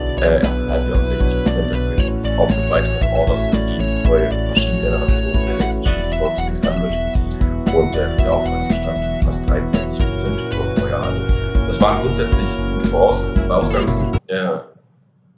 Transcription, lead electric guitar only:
0.00 0.16 D5 medium
0.18 0.25 C#5 medium
0.44 1.50 B4 medium
1.47 1.73 D5 loud
1.73 1.99 B4 medium
1.99 2.06 C#5 loud
2.25 2.51 D5 medium
2.51 3.02 C#5 medium
3.03 3.50 E5 loud
3.54 3.78 D5 loud
3.80 4.05 C#5 loud
4.06 4.31 E5 loud
4.32 4.57 D5 loud
4.58 5.64 C#5 medium
5.61 5.68 F#5 loud
5.87 6.12 D5 loud
6.13 6.39 E5 loud
6.38 6.45 F#5 loud
6.64 7.12 E5 medium
7.68 7.92 F#5 loud
7.94 8.19 D5 medium
8.20 8.46 E5 loud
8.46 8.72 F#5 loud
8.71 9.19 E5 medium
9.74 9.81 C#5 loud
10.00 10.51 A#4 loud
10.52 11.03 B4 loud
11.03 13.84 A#4 medium

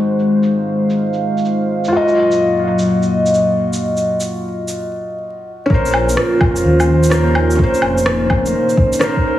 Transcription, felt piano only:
0.00 1.89 G#3 medium
0.00 1.91 F#4 medium
0.00 1.93 C5 medium
1.88 5.66 F4 medium
1.93 5.68 F#4 medium
1.93 5.70 D#5 medium
5.66 7.08 C#4 medium
5.70 7.10 A#4 medium
5.74 7.12 C5 medium
7.10 7.54 C#4 medium
7.10 7.57 A#4 medium
7.10 7.58 C5 medium
7.55 8.97 C#4 medium
7.59 8.99 A#4 medium
7.63 9.01 C5 medium
8.99 9.38 C#4 medium
8.99 9.38 A#4 medium
8.99 9.38 C5 loud

